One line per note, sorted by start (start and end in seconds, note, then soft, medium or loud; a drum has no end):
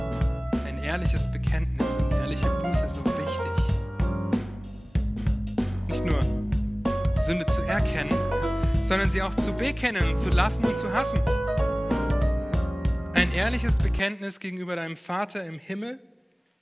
0.00 0.50 B1 medium
0.00 0.35 E3 medium
0.00 0.35 A3 soft
0.00 0.35 C#4 medium
0.00 1.33 E5 loud
0.11 snare soft
0.21 kick medium
0.21 closed hi-hat medium
0.53 1.14 C#2 loud
0.53 snare loud
0.53 closed hi-hat medium
0.85 closed hi-hat medium
1.05 kick medium
1.16 1.77 B1 medium
1.16 kick medium
1.16 closed hi-hat medium
1.47 kick medium
1.47 closed hi-hat medium
1.79 2.10 A#1 medium
1.79 2.39 G3 medium
1.79 2.40 G#3 medium
1.79 2.40 C4 medium
1.79 2.40 D4 medium
1.79 2.13 C5 medium
1.79 snare loud
1.79 closed hi-hat medium
1.99 kick medium
1.99 closed hi-hat soft
2.11 2.41 C2 medium
2.11 2.44 D5 medium
2.11 kick medium
2.11 closed hi-hat medium
2.42 3.03 D#2 loud
2.42 3.99 F3 medium
2.42 3.99 G3 soft
2.42 4.00 C#4 medium
2.42 2.64 C#5 loud
2.42 kick loud
2.42 closed hi-hat loud
2.64 2.74 F5 medium
2.74 2.82 D#5 loud
2.74 kick medium
2.74 closed hi-hat medium
2.94 closed hi-hat medium
3.06 3.55 F2 medium
3.06 3.25 C#5 medium
3.06 snare loud
3.06 closed hi-hat medium
3.26 3.38 C5 medium
3.37 4.29 A#4 medium
3.37 closed hi-hat medium
3.58 muted upright bass stroke soft
3.58 kick loud
3.69 4.29 G2 medium
3.69 kick medium
3.69 closed hi-hat medium
4.00 4.29 F3 soft
4.00 4.29 G3 soft
4.00 4.29 C#4 medium
4.00 kick medium
4.00 closed hi-hat medium
4.32 4.81 G1 medium
4.32 snare loud
4.32 closed hi-hat medium
4.64 open hi-hat soft
4.84 muted upright bass stroke soft
4.95 5.55 G#1 loud
4.95 kick loud
4.95 closed hi-hat loud
5.16 snare soft
5.26 kick medium
5.26 closed hi-hat medium
5.47 closed hi-hat medium
5.58 6.19 F#1 medium
5.58 snare loud
5.58 closed hi-hat medium
5.90 6.35 F#3 medium
5.90 6.36 B3 soft
5.90 6.36 D#4 medium
5.90 closed hi-hat medium
6.11 kick loud
6.22 6.82 G#1 loud
6.22 kick medium
6.22 closed hi-hat medium
6.52 kick medium
6.52 closed hi-hat medium
6.85 7.34 F#1 medium
6.85 7.18 C#5 loud
6.85 snare loud
6.85 closed hi-hat loud
7.05 kick medium
7.16 7.46 D#5 medium
7.16 kick medium
7.16 closed hi-hat medium
7.37 muted upright bass stroke soft
7.48 8.08 E1 medium
7.48 7.69 C#5 medium
7.48 kick loud
7.48 closed hi-hat loud
7.69 7.74 E5 loud
7.79 8.25 F#3 medium
7.79 8.25 G#3 soft
7.79 8.25 D#4 medium
7.79 8.12 D#5 medium
7.79 kick medium
7.79 closed hi-hat medium
8.11 8.71 F#1 loud
8.11 8.30 C#5 medium
8.11 snare medium
8.11 closed hi-hat medium
8.31 8.42 B4 medium
8.43 9.34 E4 loud
8.43 closed hi-hat medium
8.63 kick loud
8.74 9.34 G#1 medium
8.74 kick medium
8.74 closed hi-hat medium
9.05 kick medium
9.05 closed hi-hat medium
9.37 9.87 A1 medium
9.37 9.66 F#3 medium
9.37 9.66 G#3 soft
9.37 9.66 D#4 medium
9.37 snare loud
9.37 closed hi-hat loud
9.57 closed hi-hat soft
9.69 closed hi-hat medium
9.90 muted upright bass stroke soft
10.00 10.61 B1 medium
10.00 11.57 E3 medium
10.00 11.58 A3 soft
10.00 11.58 C#4 medium
10.00 kick loud
10.00 closed hi-hat loud
10.22 snare soft
10.32 kick loud
10.32 closed hi-hat medium
10.63 11.24 A1 loud
10.63 10.97 B4 medium
10.63 snare loud
10.63 closed hi-hat medium
10.96 11.28 C#5 medium
10.96 closed hi-hat medium
11.16 kick loud
11.27 11.87 G#1 medium
11.27 11.48 B4 loud
11.27 kick medium
11.27 closed hi-hat medium
11.47 11.59 D#5 loud
11.58 11.87 E3 medium
11.58 11.87 A3 medium
11.58 11.88 C#4 medium
11.58 11.91 C#5 loud
11.58 kick medium
11.58 closed hi-hat medium
11.89 12.40 A#1 loud
11.89 12.51 D3 medium
11.89 12.50 G3 medium
11.89 12.50 G#3 medium
11.89 12.50 C4 medium
11.89 12.11 A#4 medium
11.89 snare loud
11.89 closed hi-hat loud
12.10 12.21 D5 medium
12.10 kick loud
12.10 closed hi-hat soft
12.21 13.12 D#5 loud
12.21 kick medium
12.21 closed hi-hat medium
12.42 muted upright bass stroke soft
12.52 13.13 D#2 loud
12.52 13.99 F3 medium
12.52 13.99 G3 soft
12.52 13.99 C#4 medium
12.52 kick loud
12.52 closed hi-hat loud
12.85 kick loud
12.85 closed hi-hat medium
13.17 13.77 C2 medium
13.17 snare loud
13.17 closed hi-hat medium
13.48 closed hi-hat medium
13.69 kick loud
13.80 13.99 A#1 loud
13.80 kick medium
13.80 closed hi-hat medium